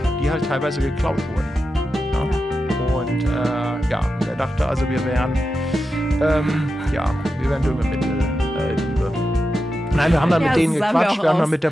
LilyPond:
<<
  \new Staff \with { instrumentName = "Clean electric guitar" } { \time 4/4 \key bes \major \tempo 4 = 158 f'2.~ f'8 r8 | r8 f'8 g'4 g'4 f'4 | d'2 r2 | r8 c'4. c'4 ees'8 d'8~ |
d'2. r4 | r8 c'8 c'4 g'2 | f'2.~ f'8 r8 | }
  \new Staff \with { instrumentName = "Clean electric guitar" } { \time 4/4 \key bes \major g,8 bes8 d'8 g'8 d'8 bes8 d'8 bes8 | ees8 c'8 g'8 bes'8 g'8 c'8 g'8 bes,8 | bes,8 bes8 d'8 a'8 d'8 bes8 d'8 bes8 | f8 c'8 ees'8 a'8 ees'8 c'8 ees'8 c'8 |
g,8 bes8 d'8 g'8 d'8 bes8 d'8 bes8 | ees8 c'8 g'8 bes'8 g'8 c'8 g'8 bes,8 | bes,8 bes8 d'8 a'8 d'8 bes8 d'8 bes8 | }
  \new Staff \with { instrumentName = "Steel-string acoustic guitar" } { \time 4/4 \key bes \major r1 | r1 | r1 | r1 |
r1 | <ees bes c' g'>8 <bes c' g'>8 <ees bes c' g'>8 <bes c' g'>8 <ees bes c' g'>8 <bes c' g'>8 <ees bes c' g'>8 <f a d'>8 | <bes, f a d'>8 <f a d'>8 <bes, f a d'>8 <f a d'>8 <bes, f a d'>8 <f a d'>8 <bes, f a d'>8 <f a d'>8 | }
  \new Staff \with { instrumentName = "Picked electric bass" } { \clef bass \time 4/4 \key bes \major g,,2 f,,8 g,,8 f,,8 d,8 | ees,8. c,8. d,8. r16 ees,8 c,8 bes,,8 | bes,,2 a,,8 bes,,8 a,,8 g,,8 | f,,8. g,,8. a,,8. r16 f,,8 c,8 a,,8 |
g,,2 f,,8 g,,8 f,,8 d,8 | ees,8. c,8. d,8. r16 ees,8 c,8 bes,,8 | bes,,2 a,,8 bes,,8 a,,8 g,,8 | }
  \new DrumStaff \with { instrumentName = "Drums" } \drummode { \time 4/4 <hh bd>8 <hh bd>8 <hh sn>8 hh8 <hh bd>8 <hh bd>8 <hh sn>8 <hho bd>8 | <hh bd>8 <hh bd>8 <hh sn>8 <hh bd>8 <hh bd>8 hh8 <hh sn>8 <hho bd>8 | hh8 <hh bd>8 <hh sn>8 hh8 <hh bd>8 <hh bd>8 <hh sn>8 hho8 | <hh bd>8 <hh bd>8 <hh sn>8 <hh bd>8 <hh bd>8 hh8 <hh sn>8 hho8 |
<hh bd>8 <hh bd>8 <hh sn>8 hh8 <hh bd>8 <hh bd sn>8 <hh sn>8 <hho bd>8 | <hh bd>8 <hh bd>8 <hh sn>8 <hh bd>8 <hh bd>8 hh8 <hh sn>8 <hho bd>8 | hh8 <hh bd>8 <hh sn>8 hh8 <hh bd>8 <hh bd>8 <hh sn>8 hho8 | }
>>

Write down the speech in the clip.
die halt teilweise geklaut wurden. Ja. Ja. Und äh, ja, und er dachte also, wir wären, ähm, ja, wir wären Düngemitteldiebe. Nein, wir haben dann Ja, mit denen wir gequatscht, auch wir haben dann mit der